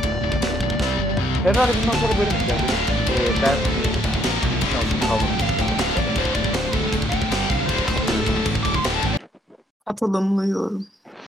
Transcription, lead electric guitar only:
\new Staff \with { instrumentName = "Lead electric guitar" } { \time 4/4 \key d \minor \tempo 4 = 157 d''2. r4 | r4 a''8 g''8 f''8 g''8 f''8 d''8 | c''8 d''8 c''8 a'8 r2 | r4 a''8 g''8 f''8 g''8 f''8 d''8 |
c''8 d''8 c''8 a'8 r8 g''4 f''8 | c''8 c''8 a'4 r8 d'''16 c'''16 g''16 a''16 g''16 d''16 | }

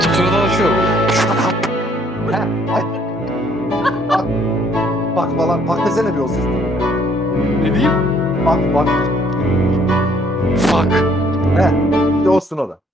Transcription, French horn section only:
\new Staff \with { instrumentName = "French horn section" } { \time 4/4 \key a \major \tempo 4 = 117 << { r1 | cis'2 d'2 | cis'1 | d'2 e'2 |
d'1 | \key d \mixolydian d'1 | } \\ { r1 | e1~ | e1 | fis1~ |
fis1 | a1 | } >> }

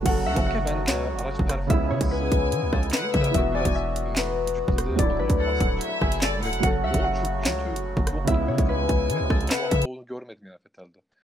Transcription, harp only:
\new Staff \with { instrumentName = "Harp" } { \time 4/4 \key fis \minor \tempo 4 = 146 fis''8 e''8 fis''4 cis''2 | e''8 cis''8 b'4. a'8 b'8 r8 | e''8 d''8 e''4 b'2 | d''8 b'8 a'4. gis'8 a'4 |
fis''8 e''8 fis''4 cis''2 | e''8 cis''8 b'4. a'8 b'8 r8 | }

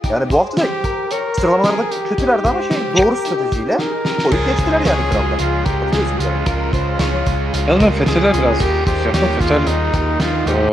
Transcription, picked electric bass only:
\new Staff \with { instrumentName = "Picked electric bass" } { \clef bass \time 4/4 \key des \lydian \tempo 4 = 112 r1 | r1 | des,8 des,8 des,8 des,8 des,8 des,8 des,8 des,8 | des,8 des,8 des,8 des,8 des,8 des,8 des,8 des,8 |
ees,8 ees,8 ees,8 ees,8 ees,8 ees,8 ees,8 ees,8 | }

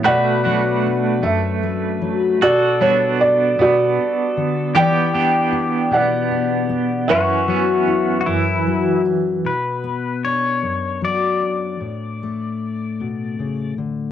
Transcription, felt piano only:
\new Staff \with { instrumentName = "Felt piano" } { \time 6/8 \key b \minor \tempo 4. = 51 << { fis''4. e''4 r8 | d''8 cis''8 d''8 d''4. | g''4. fis''4. | e''2 r4 |
r2. | r2. | } \\ { d''4. r4. | fis'4. fis'4. | d''4. d''4. | b'4. r4. |
r2. | r2. | } >> }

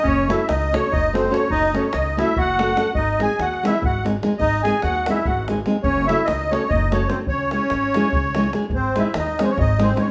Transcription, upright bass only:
\new Staff \with { instrumentName = "Upright bass" } { \clef bass \time 7/8 \key gis \phrygian \tempo 4 = 145 fis,,4 cis,4 fis,,4. | fis,,4 cis,4 fis,,4. | gis,,4 dis,4 gis,,4. | gis,,4 dis,4 gis,,4. |
fis,,4 cis,4 fis,,4. | cis,4 gis,,4 cis,4. | gis,,4 dis,4 gis,,4. | }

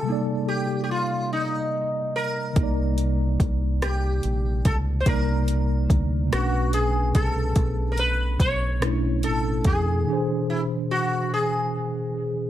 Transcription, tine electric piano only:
\new Staff \with { instrumentName = "Tine electric piano" } { \time 6/8 \key c \major \tempo 4. = 48 <c g bes ees' d''>2. | <c g bes ees' d''>2. | <c g bes ees' d''>4. <b, a cis' d' b'>4.~ | <b, a cis' d' b'>4. <b, a cis' d' e'>4. |
<b, e d' gis' c''>2. | }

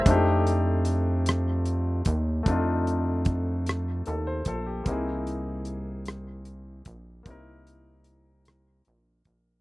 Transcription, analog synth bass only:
\new Staff \with { instrumentName = "Analog synth bass" } { \clef bass \time 6/8 \key f \mixolydian \tempo 4. = 50 f,2~ f,8 ees,8 | f,2 ees,8 bes,,8 | c,2~ c,8 bes,,8 | c,2 bes,,8 bes,,8 | }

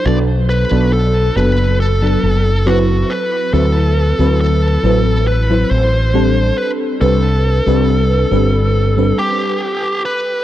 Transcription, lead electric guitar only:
\new Staff \with { instrumentName = "Lead electric guitar" } { \time 4/4 \key a \dorian \tempo 4 = 69 d''8 b'8 a'8 b'8 a'4 fis'8 b'8 | a'4 a'4 b'8 c''4 b'8 | a'2~ a'8 g'4 b'8 | }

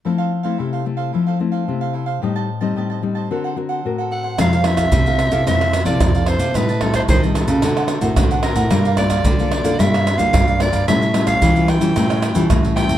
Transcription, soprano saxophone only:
\new Staff \with { instrumentName = "Soprano saxophone" } { \time 4/4 \key f \major \tempo 4 = 111 r1 | r2. r8 fis''8 | f''8 e''4. e''8. d''8. c''8 | b'8 a'16 c''16 c''8 a'4. r8 bes'8~ |
bes'8 d''4. e''8. f''8. d''8 | e''8. f''8. g''4. r8 g''8 | }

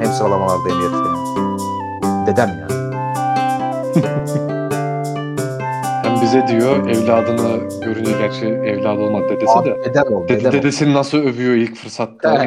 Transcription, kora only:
<<
  \new Staff \with { instrumentName = "Kora" } { \time 12/8 \key c \major \tempo 4. = 90 d''8 c''4 c'8 e'4. r2 g''8~ | g''8 c''8 d'8 c'8 e'4. r8 g'4. d''8~ | d''8 c''8 d'8 c'8 e'4. r8 c''4. g''8~ | g''8 r1 r4. | }
  \new Staff \with { instrumentName = "Kora" } { \clef bass \time 12/8 \key c \major c4 r8 c'4 r8 g,4 r8 g,4 r8 | c4 r8 c'4 r8 d4 r8 d4 r8 | c4 r8 c'4 r8 g,4 r8 g,4 r8 | <c c' c''>1. | }
>>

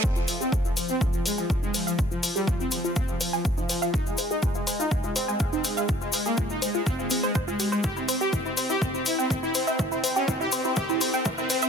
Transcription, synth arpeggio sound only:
\new Staff \with { instrumentName = "Synth arpeggio sound" } { \time 4/4 \key f \minor \tempo 4 = 123 f'16 f'16 c''16 aes'16 f'16 f'16 c''16 f'16 f''16 f'16 c''16 aes''16 f''16 ees'16 c''16 f''16 | f'16 f'16 c''16 aes'16 f'16 f'16 c''16 f'16 f''16 f'16 c''16 aes''16 f''16 ees'16 c''16 f''16 | f'16 f'16 c''16 aes'16 f'16 f'16 c''16 f'16 f''16 f'16 c''16 aes''16 f''16 ees'16 c''16 f''16 | f'16 f'16 c''16 aes'16 f'16 f'16 c''16 f'16 f''16 f'16 c'16 c''16 c''16 f'16 g'16 c''16 |
e'16 e'16 c''16 g'16 e'16 e'16 c''16 e'16 e''16 e'16 c''16 g''16 e''16 e'16 c''16 e''16 | e'16 e'16 c''16 g'16 e'16 e'16 c''16 e'16 e''16 e'16 c''16 g''16 e''16 e'16 c''16 e''16 | }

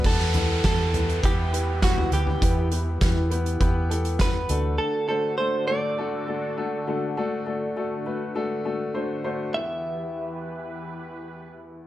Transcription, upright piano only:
<<
  \new Staff \with { instrumentName = "Upright piano" } { \time 4/4 \key e \minor \tempo 4 = 101 <b e' g' b'>8 <b e' g' b'>8 <b e' g' b'>8 <b e' g' b'>8 <b e' g' b'>8 <b e' g' b'>8 <b e' g' b'>8 <b e' g' b'>8 | <b e' g' b'>8 <b e' g' b'>8 <b e' g' b'>8 <b e' g' b'>8 <b e' g' b'>8 <b e' g' a'>8 <b e' g' b'>8 <a d' fis' a'>8~ | <a d' fis' a'>8 <a d' fis' c''>8 <a d' fis' a'>8 <a d' fis' a'>8 <a d' fis' a'>8 <a d' fis' a'>8 <a d' fis' a'>8 <a d' fis' a'>8 | <a d' fis' a'>8 <a d' fis' a'>8 <a d' fis' a'>8 <a d' fis' b'>8 <a d' fis' a'>8 <a d' fis' a'>8 <a d' fis' c''>8 <a d' fis' c''>8 |
<b e' g' b'>1 | }
  \new Staff \with { instrumentName = "Upright piano" } { \clef bass \time 4/4 \key e \minor e4. r2 r8 | e4. r2 d8~ | d4 r2 r8 d8~ | d4 r2. |
e,1 | }
>>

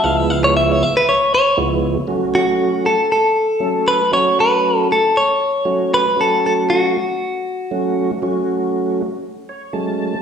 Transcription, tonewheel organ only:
\new Staff \with { instrumentName = "Tonewheel organ" } { \time 4/4 \key fis \minor \tempo 4 = 117 <cis, eis gis b e'>4. r4. <cis, eis gis b e'>4 | <fis a cis' fis'>4. r4. <fis a cis' a'>4 | <fis a cis' fis'>4. r4. <fis a cis' fis'>4 | <fis a cis' fis'>4. r4. <fis a cis' fis'>4 |
<fis a cis' fis'>4. r4 cis''8 <fis gis a cis' a''>4 | }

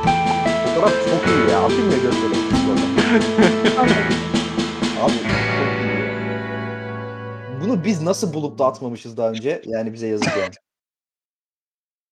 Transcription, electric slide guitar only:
\new Staff \with { instrumentName = "Electric slide guitar" } { \time 12/8 \key a \mixolydian \tempo 4. = 40 g''8 e''8 c''8 a'8 g'8 e'8 c'8 a8 a8 r4. | r1. | }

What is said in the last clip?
Fotoğraf çok iyi ya. Atayım ya görseli Discord'da. Abi çok iyi ya. Bunu biz nasıl bulup da atmamışız daha önce? Yani bize yazık yani.